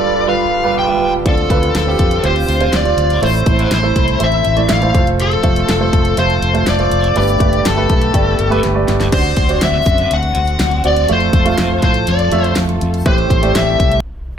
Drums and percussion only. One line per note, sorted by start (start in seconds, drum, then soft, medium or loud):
1.26 kick loud
1.26 closed hi-hat medium
1.38 closed hi-hat soft
1.50 kick medium
1.50 closed hi-hat medium
1.63 closed hi-hat soft
1.75 snare loud
1.75 closed hi-hat medium
1.99 kick medium
1.99 closed hi-hat medium
2.11 closed hi-hat soft
2.24 closed hi-hat medium
2.36 closed hi-hat soft
2.49 closed hi-hat medium
2.61 closed hi-hat soft
2.73 snare loud
2.73 closed hi-hat medium
2.85 closed hi-hat soft
2.98 closed hi-hat medium
3.10 closed hi-hat soft
3.23 closed hi-hat medium
3.34 closed hi-hat soft
3.46 kick medium
3.46 closed hi-hat medium
3.59 closed hi-hat medium
3.71 snare loud
3.71 closed hi-hat medium
3.96 kick medium
3.96 closed hi-hat medium
4.08 closed hi-hat soft
4.20 closed hi-hat medium
4.32 closed hi-hat soft
4.45 closed hi-hat medium
4.57 closed hi-hat soft
4.69 snare medium
4.69 closed hi-hat medium
4.82 closed hi-hat soft
4.95 kick medium
4.95 closed hi-hat medium
5.07 closed hi-hat soft
5.20 closed hi-hat medium
5.32 closed hi-hat soft
5.43 kick medium
5.43 closed hi-hat medium
5.56 closed hi-hat medium
5.69 snare loud
5.69 closed hi-hat medium
5.93 kick medium
5.93 closed hi-hat medium
6.05 closed hi-hat soft
6.17 closed hi-hat medium
6.30 closed hi-hat soft
6.42 closed hi-hat medium
6.55 closed hi-hat soft
6.67 snare loud
6.67 closed hi-hat medium
6.79 closed hi-hat soft
6.91 closed hi-hat medium
7.04 closed hi-hat soft
7.16 closed hi-hat medium
7.28 closed hi-hat soft
7.40 kick medium
7.40 closed hi-hat medium
7.53 closed hi-hat medium
7.65 snare loud
7.65 closed hi-hat medium
7.90 kick medium
7.90 closed hi-hat medium
8.02 closed hi-hat soft
8.14 kick medium
8.14 closed hi-hat medium
8.39 closed hi-hat medium
8.52 closed hi-hat soft
8.63 snare soft
8.63 closed hi-hat medium
8.88 snare medium
8.88 closed hi-hat medium
9.00 snare medium
9.00 closed hi-hat soft
9.12 kick medium
9.12 closed hi-hat medium
9.12 crash medium
9.24 closed hi-hat soft
9.37 kick medium
9.37 closed hi-hat medium
9.49 closed hi-hat medium
9.61 snare loud
9.61 closed hi-hat medium
9.86 kick medium
9.86 closed hi-hat medium
9.98 closed hi-hat soft
10.11 closed hi-hat medium
10.23 closed hi-hat soft
10.35 closed hi-hat medium
10.48 closed hi-hat soft
10.59 snare loud
10.59 closed hi-hat medium
10.71 closed hi-hat soft
10.84 closed hi-hat medium
10.96 closed hi-hat soft
11.09 closed hi-hat medium
11.21 closed hi-hat soft
11.33 kick medium
11.33 closed hi-hat medium
11.46 closed hi-hat medium
11.58 snare loud
11.58 closed hi-hat medium
11.82 kick medium
11.82 closed hi-hat medium
11.94 closed hi-hat soft
12.07 closed hi-hat medium
12.19 closed hi-hat soft
12.32 closed hi-hat medium
12.44 closed hi-hat soft
12.56 snare loud
12.56 closed hi-hat medium
12.69 closed hi-hat soft
12.81 closed hi-hat medium
12.94 closed hi-hat soft
13.06 kick loud
13.06 closed hi-hat medium
13.18 closed hi-hat soft
13.30 kick medium
13.30 closed hi-hat medium
13.43 closed hi-hat medium
13.55 snare loud
13.55 closed hi-hat medium
13.80 kick medium
13.80 closed hi-hat medium
13.92 closed hi-hat soft